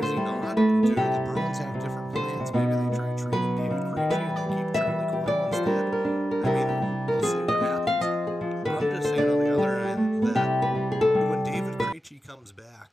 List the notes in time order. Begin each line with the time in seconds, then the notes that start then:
Already playing: D3 A3 C4 F4
0.02 C5
0.16 G3 E4
0.43 E4
0.56 A3 B4
0.83 B3
0.96 C3 G3 E4 G4
1.35 G3 B4
1.74 C3
2.13 D3 C5
2.40 C3
2.53 B2 B3 D#4 F#4
2.92 B3
3.32 F#3 B4
3.58 D#4
3.70 C#3
3.97 D#3
4.10 E3 G3 G4 B4
4.36 D5
4.49 G3
4.74 E5
4.87 E3
5.13 G4
5.26 E3 D5
5.51 F3 C5
5.66 G3 D4 A#4
5.92 A#4
6.05 D4
6.31 A#4
6.43 C3 G3 E4 G4 A#4
6.69 G4
6.82 G3
7.08 A#4
7.22 F3 C4 G#4
7.48 D#5
7.61 C4
7.87 F5
8.01 F3 D#5
8.27 G#4
8.41 F3
8.65 D#3 B4
8.80 D3 D4 A4
9.05 C5
9.18 D4 D5
9.45 A4
9.58 G3 G4
9.85 G4
9.97 A3
10.22 B3
10.35 C3 G3 E4 G4
10.62 B4
10.75 G3
10.92 G#4
11.01 A4
11.15 G3
11.53 G3
11.80 B4